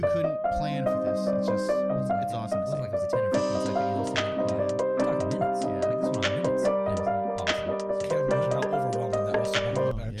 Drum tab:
CC |----------------|----------------|x---------------|----------------|
HH |----------------|----------------|x--x---x---x-xx-|x-xx--x-x--x--x-|
CP |----------------|----------------|--------x-------|------------x---|
SD |----------------|----------------|----------------|----------------|

CC |----------------|----------------|
HH |x--x---x---x-xx-|x-xx--x-x--x--x-|
CP |--------x-------|------------x---|
SD |----------------|---r------r-----|